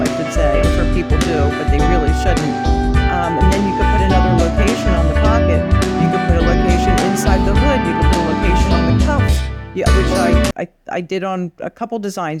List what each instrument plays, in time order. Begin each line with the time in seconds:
Already playing: fm electric piano B3 C#4 E4 G4
0.01 soft synth lead D#5, snare
0.06 soft synth lead E5, clap
0.23 horn section E4 G4 A4 C#5
0.35 analog synth bass A1, soft synth lead D5, open hi-hat
0.52 analog synth bass F#1, horn section E4 G4 A4 C#5, closed hi-hat
0.63 analog synth bass E1, fm electric piano B3 D4 F#4 G4, horn section E4 F#4 G4 D5, kick, crash
0.92 closed hi-hat
1.10 analog synth bass G1, horn section E4 F#4 G4 D5, kick, closed hi-hat
1.21 analog synth bass E2, fm electric piano B3 D4 F#4 G4, soft synth lead F#5, snare, clap, closed hi-hat
1.39 analog synth bass E2
1.50 horn section E4 F#4 G4 D5, open hi-hat
1.68 analog synth bass E1, kick, closed hi-hat
1.78 analog synth bass G1, fm electric piano B3 D4 F#4 A4, horn section F#4 G4 B4 D5, soft synth lead F#5, closed hi-hat
2.07 kick, closed hi-hat
2.25 analog synth bass G1, horn section F#4 G4 B4 D5, closed hi-hat
2.36 fm electric piano B3 D4 F#4 A4, soft synth lead G5, snare, clap
2.64 analog synth bass A1, fm electric piano B3 D4 E4 G4, kick, open hi-hat
2.83 analog synth bass G1, closed hi-hat
2.94 analog synth bass A1, horn section G4 A4 B4 D5, soft synth lead G5, kick, closed hi-hat
3.23 soft synth lead A5, closed hi-hat
3.41 analog synth bass D2, horn section G4 A4 B4 D5, kick, closed hi-hat
3.51 fm electric piano B3 D4 E4 G4, snare, clap, closed hi-hat
3.81 analog synth bass B1, horn section G4 A4 B4 D5, open hi-hat
3.98 kick, closed hi-hat
4.09 analog synth bass B1, fm electric piano A3 C#4 D4 F#4, horn section D4 A4 B4 C#5, soft synth lead F#5, kick, closed hi-hat
4.28 analog synth bass B2
4.38 soft synth lead E5, kick, snare, closed hi-hat
4.56 analog synth bass B1, horn section D4 A4 B4 C#5, soft synth lead D5, closed hi-hat
4.67 fm electric piano A3 C#4 D4 F#4, soft synth lead E5, snare, clap
4.85 analog synth bass B1, horn section D4 A4 B4 C#5
4.96 analog synth bass C#2, soft synth lead D5, open hi-hat
5.13 analog synth bass D2, horn section D4 A4 B4 C#5, closed hi-hat
5.24 analog synth bass E2, analog synth pad E3 G3 D4 F#4, fm electric piano G3 B3 D4 F#4, horn section E4 F#4 G4 D5, kick, closed hi-hat
5.53 closed hi-hat
5.71 analog synth bass G2, horn section E4 F#4 G4 D5, kick, closed hi-hat
5.81 analog synth bass E3, fm electric piano G3 B3 D4 F#4, soft synth lead F#5, snare, clap, closed hi-hat
6.00 analog synth bass E3
6.11 horn section E4 F#4 G4 D5, open hi-hat
6.29 analog synth bass E2, kick, closed hi-hat
6.39 analog synth bass G1, analog synth pad D3 B3, fm electric piano A3 B3 D4 E4, horn section F#4 G4 B4 D5, soft synth lead F#5, closed hi-hat
6.47 fm electric piano F#4
6.68 kick, snare, closed hi-hat
6.86 analog synth bass G1, horn section F#4 G4 B4 D5, closed hi-hat
6.97 fm electric piano A3 B3 D4 F#4, soft synth lead G5, snare, clap
7.25 analog synth bass A1, fm electric piano G3 B3 D4 E4, analog synth pad A3 G4, soft synth lead A5, kick, open hi-hat
7.44 analog synth bass G1, closed hi-hat
7.55 analog synth bass A1, horn section G4 A4 B4 D5, kick, closed hi-hat
7.84 closed hi-hat
8.02 analog synth bass B1, horn section G4 A4 B4 D5, kick, closed hi-hat
8.12 fm electric piano G3 B3 D4 E4, snare, clap, closed hi-hat
8.42 analog synth bass A1, horn section G4 A4 B4 D5, open hi-hat
8.59 kick, snare, closed hi-hat
8.69 analog synth bass A2, fm electric piano G3 B3 D4 E4, horn section G4 A4 B4 D5, kick, closed hi-hat
8.89 analog synth bass A2
8.99 kick, snare, closed hi-hat
9.17 analog synth bass G2, horn section G4 A4 B4 D5, closed hi-hat
9.28 kick, crash
9.85 analog synth bass B1, analog synth pad D3 A3 B3 F#4, horn section F#4 A4 B4 D5, kick, crash, tambourine
10.03 fm electric piano A3 B3 D4 E4
10.11 fm electric piano F#4, soft synth lead C#5, closed hi-hat, tambourine
10.16 soft synth lead D5
10.33 analog synth bass B2, horn section F#4 A4 B4 D5, kick, closed hi-hat
10.44 analog synth bass B2, snare, clap, tambourine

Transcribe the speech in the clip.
I should say. I'm sure people do, but they really shouldn't. Um, and then you could put another location on the pocket. You could put a location inside the hood. You could put a location on the cuff. Yeah, which I, I I did on a couple designs.